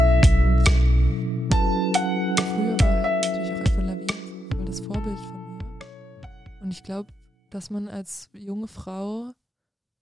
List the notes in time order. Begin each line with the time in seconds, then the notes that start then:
Already playing: B1 B2 F#3 C#4 E4 A4 E5
0.23 B1, kick, closed hi-hat
0.66 B1, cross-stick, closed hi-hat
1.50 F#3 C#4 E4 F#4 A4 B4 A5, kick, closed hi-hat
1.94 F#5, closed hi-hat
2.37 cross-stick, closed hi-hat
2.79 E5, kick, closed hi-hat
3.04 E5
3.23 closed hi-hat
3.66 kick, closed hi-hat
4.09 cross-stick, closed hi-hat
4.50 B2 F#3 C#4 D#4 A4, kick
4.59 E4
4.94 A4, kick
5.60 kick
5.81 C#5, cross-stick
6.23 F#5, kick
6.46 kick
7.09 kick
7.52 cross-stick